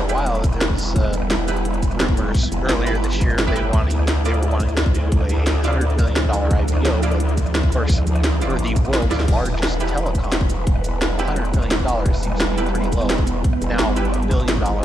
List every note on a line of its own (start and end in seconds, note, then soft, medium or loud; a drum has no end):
0.00 0.94 E1 medium
0.00 3.69 G3 medium
0.00 3.69 B3 medium
0.00 9.24 E4 medium
0.00 3.69 B4 medium
0.09 0.19 E4 medium
0.09 0.19 G4 medium
0.09 0.19 B4 medium
0.09 closed hi-hat medium
0.09 shaker medium
0.18 closed hi-hat soft
0.26 closed hi-hat medium
0.35 closed hi-hat soft
0.44 kick loud
0.44 closed hi-hat medium
0.44 shaker medium
0.52 cross-stick soft
0.52 shaker soft
0.61 snare loud
0.61 closed hi-hat loud
0.70 kick medium
0.78 closed hi-hat medium
0.78 shaker medium
0.96 2.33 E1 medium
0.96 kick loud
0.96 closed hi-hat medium
1.04 cross-stick medium
1.13 closed hi-hat medium
1.13 shaker medium
1.22 cross-stick medium
1.30 snare loud
1.30 closed hi-hat loud
1.48 1.58 E4 medium
1.48 1.58 G4 medium
1.48 1.58 B4 medium
1.48 closed hi-hat medium
1.48 shaker medium
1.57 closed hi-hat soft
1.65 closed hi-hat medium
1.74 closed hi-hat soft
1.82 kick medium
1.82 closed hi-hat medium
1.82 shaker medium
1.91 cross-stick soft
1.91 shaker soft
2.00 snare loud
2.00 closed hi-hat medium
2.08 kick loud
2.17 closed hi-hat medium
2.17 shaker medium
2.34 kick loud
2.34 closed hi-hat medium
2.43 cross-stick soft
2.52 2.68 E1 medium
2.52 closed hi-hat medium
2.52 shaker medium
2.69 3.72 G1 loud
2.69 snare loud
2.69 closed hi-hat medium
2.87 2.97 E4 medium
2.87 2.97 G4 medium
2.87 2.97 B4 medium
2.87 closed hi-hat medium
2.87 shaker medium
2.95 closed hi-hat soft
3.04 closed hi-hat medium
3.13 closed hi-hat soft
3.21 kick loud
3.21 closed hi-hat medium
3.21 shaker medium
3.30 cross-stick soft
3.30 shaker soft
3.38 snare loud
3.38 closed hi-hat loud
3.47 3.55 E4 medium
3.47 3.55 G4 medium
3.47 3.55 B4 loud
3.47 kick medium
3.56 3.66 E4 medium
3.56 3.66 G4 medium
3.56 3.66 B4 medium
3.56 closed hi-hat medium
3.56 shaker medium
3.73 5.11 D2 medium
3.73 9.24 F3 medium
3.73 9.24 D4 medium
3.73 6.48 A4 medium
3.73 kick loud
3.73 closed hi-hat medium
3.82 cross-stick soft
3.91 closed hi-hat medium
3.91 shaker medium
3.99 cross-stick medium
4.08 snare loud
4.08 closed hi-hat medium
4.25 4.35 E4 medium
4.25 4.35 F4 medium
4.25 4.35 D5 medium
4.25 closed hi-hat medium
4.25 shaker medium
4.34 closed hi-hat soft
4.43 closed hi-hat medium
4.51 closed hi-hat soft
4.60 kick medium
4.60 closed hi-hat medium
4.60 shaker medium
4.69 cross-stick soft
4.69 shaker soft
4.77 snare loud
4.77 closed hi-hat medium
4.86 kick loud
4.95 closed hi-hat medium
4.95 shaker medium
5.12 6.49 D2 medium
5.12 kick loud
5.12 closed hi-hat medium
5.21 cross-stick soft
5.29 closed hi-hat medium
5.29 shaker medium
5.47 snare loud
5.47 closed hi-hat medium
5.64 5.74 E4 medium
5.64 5.74 F4 medium
5.64 5.74 D5 medium
5.64 closed hi-hat medium
5.64 shaker medium
5.73 closed hi-hat soft
5.81 closed hi-hat medium
5.90 closed hi-hat soft
5.99 kick medium
5.99 closed hi-hat medium
5.99 shaker medium
6.07 cross-stick soft
6.07 shaker soft
6.16 snare loud
6.16 closed hi-hat medium
6.25 kick medium
6.33 closed hi-hat medium
6.33 shaker medium
6.51 7.88 D2 medium
6.51 14.79 B4 loud
6.51 kick loud
6.51 closed hi-hat loud
6.59 cross-stick soft
6.68 closed hi-hat medium
6.68 shaker medium
6.77 cross-stick medium
6.85 snare loud
6.85 closed hi-hat loud
7.03 7.13 E4 medium
7.03 7.13 F4 medium
7.03 7.13 D5 medium
7.03 closed hi-hat medium
7.03 shaker medium
7.11 closed hi-hat soft
7.20 closed hi-hat loud
7.29 closed hi-hat soft
7.37 kick medium
7.37 closed hi-hat medium
7.37 shaker medium
7.46 cross-stick soft
7.46 shaker soft
7.55 snare loud
7.55 closed hi-hat loud
7.63 kick loud
7.72 closed hi-hat medium
7.72 shaker medium
7.89 8.05 D2 medium
7.89 kick loud
7.89 closed hi-hat medium
7.98 cross-stick soft
8.07 8.57 D2 medium
8.07 closed hi-hat medium
8.07 shaker medium
8.15 cross-stick medium
8.15 closed hi-hat soft
8.24 snare loud
8.24 closed hi-hat medium
8.41 8.52 E4 medium
8.41 8.52 F4 medium
8.41 8.52 D5 medium
8.41 closed hi-hat medium
8.41 shaker medium
8.50 closed hi-hat soft
8.59 9.09 A1 loud
8.59 closed hi-hat medium
8.67 closed hi-hat soft
8.76 kick loud
8.76 closed hi-hat medium
8.76 shaker medium
8.85 cross-stick soft
8.85 shaker soft
8.94 snare loud
8.94 closed hi-hat loud
9.02 kick medium
9.02 closed hi-hat soft
9.11 9.27 D2 loud
9.11 9.21 E4 medium
9.11 9.21 F4 medium
9.11 9.21 D5 medium
9.11 snare medium
9.11 closed hi-hat medium
9.11 shaker medium
9.20 snare medium
9.28 10.65 E1 medium
9.28 14.79 G3 medium
9.28 14.79 B3 medium
9.28 14.84 E4 medium
9.28 kick loud
9.28 closed hi-hat medium
9.28 crash medium
9.37 cross-stick soft
9.46 closed hi-hat medium
9.46 shaker medium
9.54 cross-stick medium
9.63 snare loud
9.63 closed hi-hat loud
9.80 9.90 E4 medium
9.80 9.90 G4 medium
9.80 9.90 B4 medium
9.80 closed hi-hat medium
9.80 shaker medium
9.89 closed hi-hat soft
9.98 closed hi-hat loud
10.06 closed hi-hat soft
10.15 kick medium
10.15 closed hi-hat medium
10.15 shaker medium
10.24 cross-stick soft
10.24 shaker soft
10.32 snare loud
10.32 closed hi-hat loud
10.41 kick loud
10.50 closed hi-hat medium
10.50 shaker medium
10.67 12.04 E1 medium
10.67 kick loud
10.67 closed hi-hat medium
10.76 cross-stick soft
10.84 closed hi-hat medium
10.84 shaker medium
11.02 snare loud
11.02 closed hi-hat loud
11.19 11.29 E4 medium
11.19 11.29 G4 medium
11.19 11.29 B4 medium
11.19 closed hi-hat medium
11.19 shaker medium
11.28 closed hi-hat soft
11.36 closed hi-hat medium
11.45 closed hi-hat soft
11.54 kick loud
11.54 closed hi-hat medium
11.54 shaker medium
11.62 cross-stick soft
11.62 shaker soft
11.71 snare loud
11.71 closed hi-hat loud
11.80 kick medium
11.88 closed hi-hat medium
11.88 shaker medium
12.06 13.43 E1 loud
12.06 kick loud
12.06 closed hi-hat medium
12.14 cross-stick medium
12.23 closed hi-hat medium
12.23 shaker medium
12.32 cross-stick medium
12.40 snare loud
12.40 closed hi-hat medium
12.58 12.68 E4 medium
12.58 12.68 G4 medium
12.58 12.68 B4 medium
12.58 closed hi-hat medium
12.58 shaker medium
12.66 closed hi-hat soft
12.75 closed hi-hat medium
12.84 closed hi-hat soft
12.92 kick medium
12.92 closed hi-hat medium
12.92 shaker medium
13.01 cross-stick soft
13.01 shaker soft
13.10 snare loud
13.10 closed hi-hat medium
13.18 kick loud
13.27 closed hi-hat medium
13.27 shaker medium
13.44 kick loud
13.44 closed hi-hat medium
13.53 cross-stick soft
13.62 13.78 E1 medium
13.62 closed hi-hat medium
13.62 shaker medium
13.79 14.82 G1 loud
13.79 snare loud
13.79 closed hi-hat medium
13.96 14.06 E4 medium
13.96 14.06 G4 medium
13.96 14.06 B4 medium
13.96 closed hi-hat medium
13.96 shaker medium
14.05 closed hi-hat soft
14.14 closed hi-hat medium
14.22 closed hi-hat soft
14.31 kick loud
14.31 closed hi-hat medium
14.31 shaker medium
14.40 cross-stick soft
14.40 shaker soft
14.48 snare loud
14.48 closed hi-hat medium
14.57 kick medium
14.66 closed hi-hat medium
14.66 shaker medium